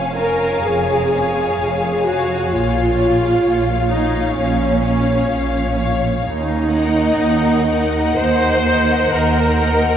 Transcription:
0.00 0.53 F1 soft
0.00 0.53 F2 soft
0.00 0.13 C#4 soft
0.00 0.15 C#5 soft
0.00 0.15 F5 soft
0.00 0.15 G#5 soft
0.17 0.65 A#4 medium
0.17 1.11 C#5 soft
0.17 1.11 F5 soft
0.17 1.10 G#5 soft
0.65 1.48 F1 soft
0.65 1.48 F2 soft
0.65 2.07 G#4 soft
1.12 2.05 C#5 soft
1.12 2.05 F5 soft
1.12 2.04 G#5 soft
1.59 2.42 F1 soft
1.59 2.42 F2 soft
2.06 2.53 F#4 soft
2.06 2.52 C#5 soft
2.06 2.52 F5 soft
2.06 2.52 G#5 soft
2.53 3.34 A#1 soft
2.53 3.34 A#2 soft
2.53 3.91 F4 medium
2.53 2.98 C#5 soft
2.53 2.98 F5 soft
2.99 3.89 C#5 soft
2.99 3.89 F5 soft
3.45 4.26 A#1 soft
3.45 4.26 A#2 soft
3.90 4.36 D#4 medium
3.90 4.81 C#5 soft
3.90 4.81 F5 soft
4.36 5.19 A#1 soft
4.36 5.18 A#2 soft
4.36 5.74 C#4 soft
4.83 5.75 C#5 soft
4.83 5.75 F5 soft
5.29 6.12 A#1 soft
5.29 6.13 A#2 soft
5.77 6.23 C#5 soft
5.77 6.23 F5 soft
6.23 7.06 D#2 soft
6.23 8.13 D#4 medium
6.70 7.65 A#4 soft
6.70 7.65 D#5 soft
6.70 7.64 F#5 soft
7.17 8.05 D#2 medium
7.67 8.64 A#4 soft
7.67 8.64 D#5 soft
7.67 8.64 F#5 soft
8.17 9.02 D#2 medium
8.17 9.12 C5 medium
8.66 9.59 A#4 soft
8.66 9.59 D#5 soft
8.66 9.59 F#5 soft
9.13 9.96 D#2 medium
9.13 9.96 D#2 soft
9.13 9.96 A#4 medium
9.60 9.96 A#4 soft
9.60 9.96 D#5 soft
9.60 9.96 F#5 soft

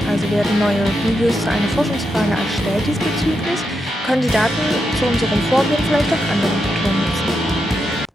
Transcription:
0.00 0.20 A1 medium
0.00 0.20 A2 medium
0.00 0.20 E3 medium
0.00 kick medium
0.00 open hi-hat medium
0.22 0.41 A1 medium
0.22 0.42 A2 medium
0.22 0.42 E3 medium
0.22 open hi-hat medium
0.43 0.63 A#1 medium
0.43 0.64 A#2 medium
0.43 0.64 F3 medium
0.43 0.64 A#3 loud
0.43 snare loud
0.43 open hi-hat medium
0.65 0.84 G1 medium
0.65 0.84 A#2 medium
0.65 0.85 F3 medium
0.65 open hi-hat medium
0.85 1.05 A1 loud
0.85 1.06 A2 loud
0.85 1.07 E3 loud
0.85 1.07 A3 loud
0.85 kick loud
0.85 open hi-hat medium
1.07 1.27 G1 medium
1.07 1.27 A2 medium
1.07 1.27 E3 medium
1.07 kick medium
1.07 open hi-hat soft
1.29 1.48 A1 medium
1.29 1.48 A2 medium
1.29 1.49 E3 medium
1.29 snare loud
1.29 open hi-hat medium
1.51 1.69 A1 medium
1.51 1.71 A2 medium
1.51 1.71 E3 loud
1.51 1.72 A3 loud
1.51 kick medium
1.51 open hi-hat medium
1.72 1.91 A1 medium
1.72 1.92 A2 medium
1.72 1.92 E3 medium
1.72 kick medium
1.72 open hi-hat medium
1.93 2.12 E1 medium
1.93 2.13 A2 medium
1.93 2.13 E3 medium
1.93 open hi-hat medium
2.15 2.34 E2 medium
2.15 2.34 A2 medium
2.15 2.34 E3 medium
2.15 snare loud
2.15 open hi-hat medium
2.36 2.55 D2 medium
2.36 2.57 A2 medium
2.36 2.57 E3 medium
2.36 2.57 A3 loud
2.36 open hi-hat medium
2.58 2.76 A1 medium
2.58 2.78 A2 medium
2.58 2.78 E3 medium
2.58 kick loud
2.58 open hi-hat medium
2.79 2.98 G1 medium
2.79 2.98 A2 medium
2.79 2.99 E3 medium
2.79 kick medium
2.79 open hi-hat medium
3.00 3.20 A1 medium
3.00 3.20 A2 medium
3.00 3.20 E3 medium
3.00 3.21 A3 loud
3.00 snare loud
3.00 open hi-hat medium
3.21 3.40 E1 medium
3.21 3.41 A2 medium
3.21 3.41 E3 medium
3.21 kick medium
3.21 open hi-hat medium
3.44 3.64 F2 loud
3.44 3.64 C3 medium
3.44 3.64 F3 loud
3.65 3.84 F2 medium
3.65 3.84 C3 medium
3.86 4.06 G2 medium
3.86 4.07 D3 medium
3.86 4.07 G3 loud
4.08 4.27 G2 medium
4.08 4.27 D3 medium
4.28 4.45 A1 loud
4.28 4.95 A2 medium
4.28 4.94 E3 loud
4.28 4.92 A3 loud
4.28 kick loud
4.28 crash loud
4.28 crash medium
4.50 4.66 A1 loud
4.50 crash medium
4.61 snare soft
4.70 4.88 C2 medium
4.70 snare loud
4.70 crash medium
4.92 5.09 G1 medium
4.92 5.99 A2 medium
4.92 5.99 E3 medium
4.92 6.02 A3 medium
4.92 kick medium
4.92 crash medium
5.14 5.30 A1 medium
5.14 kick loud
5.14 crash medium
5.35 5.52 A1 medium
5.35 kick medium
5.35 crash medium
5.57 5.73 A1 medium
5.57 snare loud
5.57 crash medium
5.79 5.95 A1 medium
5.79 kick loud
5.79 crash medium
6.00 6.16 A1 loud
6.00 6.63 A2 loud
6.00 6.63 E3 loud
6.00 6.64 A3 loud
6.00 kick loud
6.00 crash loud
6.21 6.37 A1 medium
6.21 crash medium
6.43 6.59 A1 medium
6.43 snare loud
6.43 crash medium
6.64 6.80 A1 medium
6.64 7.69 A2 medium
6.64 7.70 E3 medium
6.64 7.72 A3 medium
6.64 kick medium
6.64 crash medium
6.85 7.02 A1 loud
6.85 kick loud
6.85 crash medium
7.07 7.23 E1 loud
7.07 kick medium
7.07 crash medium
7.28 7.60 E2 loud
7.28 snare loud
7.28 crash medium
7.49 kick medium
7.49 snare soft
7.49 crash medium
7.70 7.87 D2 loud
7.70 8.05 D3 loud
7.70 8.05 A3 loud
7.70 8.05 D4 loud
7.70 kick loud
7.70 crash medium
7.92 8.05 D2 medium
7.92 crash medium

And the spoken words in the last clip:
Also werden neue Reviews zu einer Forschungsfrage erstellt diesbezüglich, können die Daten zu unserem Vorgehen vielleicht auch anderen Autoren nutzen.